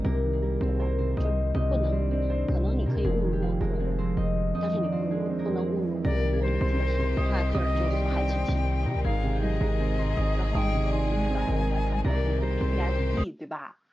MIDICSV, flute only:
0, 0, Header, 1, 2, 480
1, 0, Start_track
1, 0, Key_signature, -3, "minor"
1, 0, Tempo, 375000
1, 59, Time_signature, 4, 2, 24, 8
1, 16957, End_track
2, 0, Start_track
2, 0, Title_t, "Flute"
2, 0, Program_c, 0, 73
2, 7742, Note_on_c, 0, 74, 114
2, 8192, Note_off_c, 0, 74, 0
2, 8221, Note_on_c, 0, 72, 100
2, 9609, Note_off_c, 0, 72, 0
2, 9657, Note_on_c, 0, 75, 111
2, 10109, Note_off_c, 0, 75, 0
2, 10138, Note_on_c, 0, 79, 102
2, 11528, Note_off_c, 0, 79, 0
2, 11580, Note_on_c, 0, 77, 100
2, 12031, Note_off_c, 0, 77, 0
2, 12055, Note_on_c, 0, 75, 89
2, 13446, Note_off_c, 0, 75, 0
2, 13499, Note_on_c, 0, 79, 118
2, 13950, Note_off_c, 0, 79, 0
2, 13981, Note_on_c, 0, 80, 94
2, 15369, Note_off_c, 0, 80, 0
2, 15420, Note_on_c, 0, 74, 108
2, 15871, Note_off_c, 0, 74, 0
2, 15894, Note_on_c, 0, 72, 101
2, 16957, Note_off_c, 0, 72, 0
2, 16957, End_track
0, 0, End_of_file